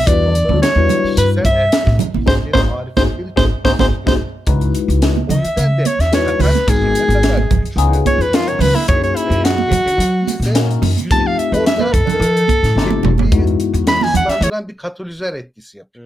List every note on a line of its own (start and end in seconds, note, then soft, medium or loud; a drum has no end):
0.06 0.42 E2 loud
0.06 0.32 G3 medium
0.06 0.32 D4 medium
0.06 0.33 E4 medium
0.06 0.33 F#4 medium
0.06 0.33 B4 medium
0.06 0.62 D5 medium
0.06 kick loud
0.06 closed hi-hat medium
0.35 closed hi-hat medium
0.49 0.60 D2 medium
0.49 0.66 G3 medium
0.49 0.66 D4 medium
0.49 0.66 E4 medium
0.49 0.66 F#4 medium
0.49 0.67 A4 medium
0.49 high conga medium
0.62 1.13 C#5 medium
0.62 snare loud
0.62 closed hi-hat medium
0.76 0.87 E2 medium
0.76 1.44 G3 medium
0.76 1.44 D4 medium
0.76 1.45 E4 medium
0.76 1.45 F#4 medium
0.76 1.45 B4 medium
0.89 closed hi-hat medium
0.89 high conga medium
0.89 low conga medium
1.04 muted upright bass stroke soft
1.17 1.40 G2 medium
1.17 1.30 B4 medium
1.17 closed hi-hat loud
1.44 1.68 G2 loud
1.44 1.96 E5 medium
1.44 kick medium
1.44 closed hi-hat medium
1.72 snare loud
1.72 closed hi-hat medium
1.87 1.97 A2 medium
1.87 kick medium
1.87 snare soft
1.99 muted upright bass stroke soft
1.99 closed hi-hat medium
1.99 low conga medium
2.14 2.25 A1 medium
2.14 high conga medium
2.26 2.38 G#1 loud
2.26 2.36 D#4 medium
2.26 2.36 F#4 medium
2.26 2.36 G#4 medium
2.26 2.35 C5 medium
2.26 kick loud
2.26 snare loud
2.26 high conga medium
2.54 2.66 G#1 loud
2.54 2.64 D#4 loud
2.54 2.64 F#4 loud
2.54 2.64 G#4 medium
2.54 2.61 C5 loud
2.54 kick medium
2.54 snare medium
2.54 high conga loud
2.97 3.06 G#1 medium
2.97 3.05 D#4 medium
2.97 3.06 F#4 medium
2.97 3.05 G#4 loud
2.97 3.03 C5 loud
2.97 kick medium
2.97 snare medium
2.97 high conga loud
3.36 3.48 G#1 medium
3.36 3.46 D#4 medium
3.36 3.46 F#4 medium
3.36 3.46 G#4 loud
3.36 3.44 C5 loud
3.36 kick loud
3.36 snare medium
3.36 high conga medium
3.64 3.76 G#1 loud
3.64 3.74 D#4 medium
3.64 3.74 F#4 loud
3.64 3.74 G#4 medium
3.64 3.72 C5 loud
3.64 kick medium
3.64 snare medium
3.64 high conga medium
3.79 3.89 G#1 medium
3.79 3.88 D#4 medium
3.79 3.88 F#4 medium
3.79 3.88 G#4 medium
3.79 3.86 C5 loud
3.79 kick medium
3.79 snare medium
3.79 high conga loud
4.06 4.16 G#1 medium
4.06 4.15 D#4 loud
4.06 4.15 F#4 medium
4.06 4.15 G#4 medium
4.06 4.14 C5 medium
4.06 kick medium
4.06 snare medium
4.06 high conga medium
4.47 4.71 C#2 medium
4.47 5.17 G#3 medium
4.47 5.17 D#4 medium
4.47 5.17 E4 medium
4.47 5.18 F#4 medium
4.47 5.18 B4 medium
4.47 kick loud
4.47 closed hi-hat medium
4.61 closed hi-hat soft
4.75 closed hi-hat medium
4.88 5.23 C#2 medium
4.88 closed hi-hat soft
5.02 snare loud
5.02 closed hi-hat medium
5.17 high conga medium
5.29 5.42 C#2 medium
5.29 5.88 E5 medium
5.29 closed hi-hat medium
5.29 low conga medium
5.44 muted upright bass stroke soft
5.44 closed hi-hat soft
5.57 5.81 C#3 medium
5.57 closed hi-hat medium
5.85 6.02 C#5 medium
5.85 closed hi-hat medium
5.85 high conga medium
5.99 6.34 E2 medium
5.99 6.13 E5 medium
5.99 snare soft
5.99 closed hi-hat soft
6.12 6.47 G#3 medium
6.12 6.48 D#4 medium
6.12 6.48 E4 medium
6.12 6.48 F#4 medium
6.12 6.48 B4 medium
6.12 6.43 C#5 medium
6.12 snare loud
6.12 closed hi-hat medium
6.28 closed hi-hat soft
6.39 6.52 C#2 loud
6.39 6.71 B4 medium
6.39 open hi-hat medium
6.39 low conga medium
6.55 snare soft
6.55 closed hi-hat soft
6.55 high conga medium
6.67 6.91 G#1 medium
6.67 7.37 G#3 medium
6.67 7.37 B3 medium
6.67 7.38 D#4 medium
6.67 7.38 F#4 medium
6.67 7.76 G#4 medium
6.67 7.38 A#4 medium
6.67 kick loud
6.67 closed hi-hat medium
6.95 closed hi-hat medium
7.08 7.44 G#1 medium
7.08 closed hi-hat soft
7.23 snare loud
7.23 closed hi-hat medium
7.37 high conga medium
7.51 7.63 G#1 medium
7.51 kick medium
7.51 closed hi-hat medium
7.51 low conga medium
7.64 muted upright bass stroke soft
7.64 closed hi-hat soft
7.76 8.00 C#2 medium
7.76 8.23 B3 medium
7.76 8.23 C#4 medium
7.76 8.23 D#4 medium
7.76 8.24 F4 medium
7.76 8.24 G#4 loud
7.76 closed hi-hat medium
7.93 closed hi-hat soft
8.06 8.23 C#5 medium
8.06 kick medium
8.06 closed hi-hat medium
8.06 high conga medium
8.18 8.54 F2 medium
8.18 8.37 B4 medium
8.18 closed hi-hat soft
8.33 8.68 B3 medium
8.33 8.68 C#4 medium
8.33 8.69 D#4 medium
8.33 8.69 F4 medium
8.33 8.50 F4 medium
8.33 8.69 A#4 medium
8.33 snare loud
8.33 closed hi-hat medium
8.48 8.63 C#5 medium
8.48 closed hi-hat soft
8.59 8.73 C#2 loud
8.59 8.77 B4 loud
8.59 open hi-hat medium
8.59 low conga medium
8.75 8.88 E4 medium
8.75 high conga medium
8.88 9.12 F#2 loud
8.88 9.58 A#3 medium
8.88 9.58 C#4 medium
8.88 9.59 D#4 medium
8.88 9.59 F#4 medium
8.88 9.59 G#4 medium
8.88 9.02 C#5 loud
8.88 kick loud
8.88 closed hi-hat medium
9.04 9.18 C#5 medium
9.04 closed hi-hat soft
9.16 9.46 E4 medium
9.16 closed hi-hat medium
9.30 9.65 F#2 medium
9.30 closed hi-hat soft
9.44 10.51 F#4 loud
9.44 snare loud
9.44 closed hi-hat medium
9.58 high conga medium
9.71 9.84 F#2 loud
9.71 closed hi-hat medium
9.71 low conga medium
9.86 muted upright bass stroke soft
9.86 closed hi-hat soft
9.98 10.22 F#3 medium
9.98 closed hi-hat medium
10.27 closed hi-hat medium
10.27 high conga medium
10.40 10.75 A#2 medium
10.40 snare soft
10.40 closed hi-hat soft
10.54 10.89 A#3 medium
10.54 10.90 C#4 medium
10.54 10.90 D#4 medium
10.54 10.90 F#4 medium
10.54 10.90 A#4 medium
10.54 snare loud
10.54 closed hi-hat medium
10.71 closed hi-hat soft
10.82 10.95 F#2 loud
10.82 open hi-hat medium
10.82 low conga medium
10.97 closed hi-hat soft
10.97 high conga medium
11.10 11.34 F2 medium
11.10 11.80 A3 medium
11.10 11.80 C4 medium
11.10 11.80 D#4 medium
11.10 11.81 F4 medium
11.10 11.81 G4 medium
11.10 11.28 A5 medium
11.10 kick loud
11.10 closed hi-hat medium
11.27 11.40 F5 medium
11.38 11.56 E5 medium
11.38 closed hi-hat medium
11.52 11.87 F2 medium
11.52 11.65 B4 medium
11.52 closed hi-hat soft
11.66 11.83 E5 medium
11.66 snare loud
11.66 closed hi-hat medium
11.79 11.94 B4 medium
11.79 high conga medium
11.93 12.06 F2 medium
11.93 13.27 A4 loud
11.93 kick medium
11.93 closed hi-hat medium
12.07 muted upright bass stroke soft
12.07 closed hi-hat soft
12.07 low conga medium
12.20 12.43 F3 medium
12.20 closed hi-hat medium
12.37 closed hi-hat soft
12.48 kick medium
12.48 closed hi-hat medium
12.48 high conga medium
12.63 12.74 A2 medium
12.63 snare soft
12.63 closed hi-hat soft
12.76 13.01 G1 medium
12.76 13.11 A3 medium
12.76 13.11 C4 medium
12.76 13.12 D#4 medium
12.76 13.12 F4 medium
12.76 13.12 G4 medium
12.76 snare medium
12.91 high conga medium
13.03 13.28 F1 medium
13.03 mid tom medium
13.03 low conga medium
13.18 floor tom medium
13.18 high conga medium
13.32 13.55 E2 loud
13.32 14.01 G#3 medium
13.32 14.01 B3 medium
13.32 14.01 D#4 medium
13.32 14.02 E4 medium
13.32 14.02 F#4 medium
13.32 kick loud
13.32 closed hi-hat medium
13.47 closed hi-hat soft
13.60 closed hi-hat medium
13.73 14.08 E2 medium
13.73 closed hi-hat soft
13.87 14.05 B5 medium
13.87 snare loud
13.87 closed hi-hat medium
14.01 14.14 G#5 medium
14.01 snare soft
14.01 high conga medium
14.14 14.26 E2 medium
14.14 14.31 F#5 medium
14.14 closed hi-hat medium
14.14 low conga medium
14.28 14.45 E5 medium
14.28 muted upright bass stroke soft
14.28 snare soft
14.28 closed hi-hat soft
14.41 14.50 E3 loud
14.41 14.50 C#5 medium
14.41 closed hi-hat medium